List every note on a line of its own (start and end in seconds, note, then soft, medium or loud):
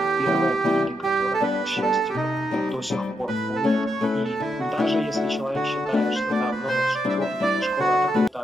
0.00 0.18 E2 medium
0.00 0.83 G4 loud
0.26 0.46 E3 medium
0.26 0.47 G3 medium
0.26 0.47 B3 medium
0.26 0.47 E4 medium
0.26 0.48 G4 medium
0.64 0.85 E3 medium
0.64 0.85 G3 medium
0.64 0.85 B3 medium
0.64 0.85 E4 medium
0.64 0.86 G4 medium
1.03 1.31 G2 medium
1.03 1.33 G4 loud
1.34 1.42 A4 medium
1.40 1.60 G3 medium
1.40 1.60 B3 medium
1.40 1.61 D4 medium
1.40 1.61 G4 medium
1.40 1.80 B4 medium
1.76 1.97 G3 medium
1.76 1.97 B3 soft
1.76 1.98 D4 soft
1.76 1.98 G4 medium
1.82 2.09 A4 medium
2.10 2.17 G4 medium
2.15 2.43 C3 medium
2.15 2.69 D#4 medium
2.51 2.71 G3 medium
2.51 2.72 C4 medium
2.51 2.72 D#4 medium
2.51 2.73 G4 medium
2.90 3.09 G3 medium
2.90 3.10 C4 medium
2.90 3.10 D#4 medium
2.90 3.11 G4 medium
3.28 3.56 A2 medium
3.28 3.57 B4 loud
3.56 3.65 A4 medium
3.64 3.84 A3 medium
3.64 3.84 C#4 medium
3.64 3.84 E4 soft
3.64 3.85 A4 medium
3.64 3.83 C#5 medium
3.87 4.04 C#5 medium
4.01 4.21 A3 medium
4.01 4.22 C#4 soft
4.01 4.22 E4 soft
4.01 4.22 A4 soft
4.01 4.23 B4 medium
4.25 4.41 A4 medium
4.40 4.68 D3 medium
4.40 4.61 E4 medium
4.60 4.78 F#4 medium
4.77 4.97 A3 medium
4.77 4.98 D4 soft
4.77 5.31 E4 medium
4.77 4.98 E4 medium
4.77 4.98 F#4 medium
5.14 5.34 A3 medium
5.14 5.35 D4 medium
5.14 5.35 E4 soft
5.14 5.36 F#4 medium
5.55 5.83 D3 medium
5.55 5.84 F#4 medium
5.85 5.93 A4 medium
5.92 6.12 A3 medium
5.92 6.12 B3 medium
5.92 6.12 D4 medium
5.92 6.12 F#4 medium
5.92 6.14 B4 medium
6.15 6.32 C5 medium
6.29 6.49 A3 medium
6.29 6.49 B3 soft
6.29 6.49 D4 soft
6.29 6.50 F#4 medium
6.29 6.51 D5 medium
6.52 6.69 B4 medium
6.68 6.95 C3 medium
6.68 6.93 C5 loud
6.95 7.06 D5 medium
7.04 7.23 G3 medium
7.04 7.24 C4 medium
7.04 7.24 D4 medium
7.04 7.24 E4 medium
7.09 7.18 D5 medium
7.09 7.14 E5 medium
7.21 7.43 E5 loud
7.40 7.60 G3 medium
7.40 7.60 C4 soft
7.40 7.60 D4 soft
7.40 7.61 E4 medium
7.40 7.61 D5 loud
7.62 7.79 C5 medium
7.79 8.06 D3 medium
7.79 8.08 F#4 loud
8.07 8.16 A4 medium
8.14 8.28 A3 medium
8.14 8.28 B3 medium
8.14 8.28 D4 medium
8.14 8.28 F#4 medium
8.14 8.28 B4 medium